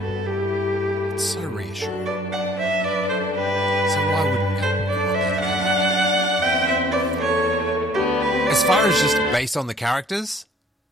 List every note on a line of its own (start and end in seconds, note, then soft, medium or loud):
0.00 1.78 G2 soft
0.00 0.22 B3 soft
0.00 0.09 F#4 soft
0.00 0.28 A4 medium
0.26 1.77 A3 medium
0.26 1.53 E4 medium
0.26 1.56 G4 medium
1.80 3.32 F#2 medium
1.80 4.85 D4 medium
1.80 2.05 F#4 medium
1.80 1.89 A4 medium
2.06 2.14 B4 medium
2.06 2.14 D5 medium
2.31 2.57 D5 medium
2.31 2.40 F#5 medium
2.58 2.66 C5 medium
2.58 2.86 E5 medium
2.83 3.10 B4 medium
2.83 3.09 D5 medium
3.08 3.33 A4 medium
3.08 3.17 C5 medium
3.34 4.90 G2 medium
3.34 4.60 G4 medium
3.34 4.61 B4 loud
4.62 4.71 A4 medium
4.62 4.70 C5 medium
4.88 6.41 F#2 medium
4.88 6.38 D4 medium
4.88 5.16 A4 medium
4.88 5.16 D5 medium
5.14 5.40 C5 medium
5.14 5.39 E5 loud
5.40 6.44 D5 loud
5.40 6.43 F#5 loud
6.42 7.93 E2 medium
6.42 7.15 C4 medium
6.42 6.68 E5 loud
6.42 6.67 G5 loud
6.67 6.77 C5 medium
6.67 6.75 E5 loud
6.92 7.01 B4 medium
6.92 7.00 D5 medium
7.18 7.92 A3 medium
7.18 7.69 A4 medium
7.18 7.69 C#5 loud
7.94 8.70 D2 medium
7.94 8.32 B3 medium
7.94 8.22 D4 medium
7.94 8.02 G4 loud
8.21 8.48 G4 medium
8.21 8.48 B4 loud
8.34 8.75 C4 medium
8.47 8.77 B4 medium
8.47 8.75 D5 loud
8.73 9.34 D2 medium
8.73 9.34 D4 medium
8.73 9.27 A4 medium
8.73 9.26 C5 loud
9.26 9.34 F#4 medium
9.26 9.34 A4 medium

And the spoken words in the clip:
It's so reassuring. So why wouldn't you want that around the home? As far as just based on the characters,